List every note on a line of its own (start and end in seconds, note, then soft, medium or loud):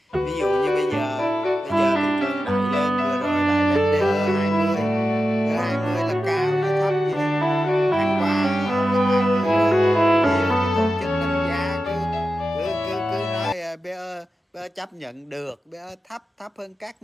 0.13 0.76 D2 soft
0.13 0.22 F#4 soft
0.13 0.94 B4 soft
0.40 0.68 G4 soft
0.40 0.48 D5 soft
0.66 0.92 F#4 medium
0.66 0.74 D5 soft
0.92 1.54 A2 soft
0.92 1.00 D4 soft
0.92 1.69 A4 soft
1.19 1.44 E4 soft
1.19 1.27 D5 soft
1.44 1.52 F#4 medium
1.44 1.53 D5 soft
1.69 2.31 G2 soft
1.69 1.97 E4 medium
1.69 2.45 G4 soft
1.96 2.23 D4 medium
1.96 2.04 E5 soft
2.21 2.47 C#4 medium
2.21 2.29 E5 soft
2.47 3.08 G2 medium
2.47 3.22 B3 medium
2.47 2.55 B4 soft
2.73 2.81 D5 soft
2.73 2.81 E5 soft
2.98 3.06 E5 soft
2.98 3.23 E5 soft
3.23 4.02 F#2 soft
3.23 3.77 D4 medium
3.23 4.01 D5 soft
3.23 4.02 D5 medium
3.75 4.00 A4 medium
4.00 4.77 G2 soft
4.00 4.09 G4 medium
4.00 4.78 B4 soft
4.00 4.78 E5 soft
4.26 4.34 F#4 medium
4.51 4.77 E4 medium
4.78 5.55 A2 soft
4.78 5.58 A3 soft
4.78 5.95 F#4 soft
4.78 5.58 D5 soft
5.57 6.15 A2 soft
5.57 5.70 B3 soft
5.57 6.16 C#5 soft
5.71 5.83 C#4 soft
5.83 5.97 D4 soft
5.97 6.09 E4 soft
6.10 6.15 F#4 soft
6.23 6.38 G4 soft
6.36 7.06 D3 soft
6.36 6.64 F#4 medium
6.36 6.65 F#5 soft
6.62 6.91 G4 medium
6.62 6.92 D5 soft
6.89 7.14 F#4 soft
6.89 7.18 F#5 soft
7.15 7.83 D3 soft
7.15 7.43 D4 soft
7.15 7.88 A4 soft
7.15 7.41 D5 soft
7.41 7.66 E4 soft
7.41 7.69 F#5 soft
7.66 7.94 F#4 medium
7.66 7.92 D5 soft
7.92 8.60 G2 soft
7.92 8.17 E4 medium
7.92 8.71 G4 soft
7.92 8.20 G5 soft
8.17 8.45 D4 medium
8.17 8.45 E5 soft
8.43 8.68 C#4 medium
8.43 8.71 G5 soft
8.69 9.37 G2 soft
8.69 9.44 B3 medium
8.69 9.45 B4 medium
8.69 8.95 E5 soft
8.95 9.22 G5 soft
9.20 9.45 E5 soft
9.45 10.25 G#2 soft
9.45 9.73 E4 medium
9.45 10.22 G#4 medium
9.45 10.26 B4 soft
9.71 9.96 F#4 medium
9.97 10.25 E4 medium
10.23 11.04 F#2 medium
10.23 10.52 C#4 medium
10.23 11.04 A4 medium
10.23 11.03 A4 medium
10.50 10.76 B3 medium
10.77 10.85 A3 medium
11.04 11.84 E2 soft
11.04 11.83 C#4 medium
11.04 11.86 A4 soft
11.04 11.79 C#5 soft
11.85 12.44 E2 soft
11.85 12.45 G#4 soft
11.85 11.94 D5 soft
12.13 12.21 E5 soft
12.39 12.67 D5 soft
12.65 13.53 A2 soft
12.65 13.44 E4 soft
12.65 13.45 C#5 soft
12.65 12.94 E5 soft
12.92 13.18 F#5 medium
13.18 13.46 E5 medium
13.43 13.53 D4 soft
13.43 13.53 B4 soft
13.43 13.53 A5 medium